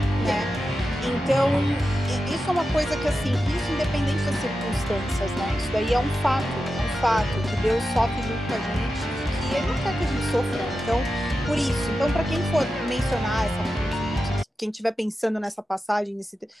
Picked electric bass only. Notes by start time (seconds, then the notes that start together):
Already playing: G1
0.29 A#1
0.56 F1
0.69 C2
0.79 D2
1.08 F1
1.32 F2
1.44 F1
1.56 C2
1.70 G1
1.81 G1
2.31 F1
2.70 A#1
3.07 C#2
3.19 G1
3.47 A#1
3.85 G1
4.36 A#1
4.73 C2
5.11 F2
5.51 D2
5.89 G1
6.41 F1
6.79 A#1
7.18 C#2
7.30 G1
7.57 A#1
7.96 G1
8.48 A#1
8.75 F1
8.88 C2
9.01 D2
9.26 F1
9.53 F2
9.64 F1
9.78 C2
9.91 G1
10.02 G1
10.55 F1
10.93 A#1
11.31 C#2
11.45 G1
11.70 A#1
12.08 G1
12.61 A#1
12.99 C2
13.38 F2
13.77 D2
14.16 G1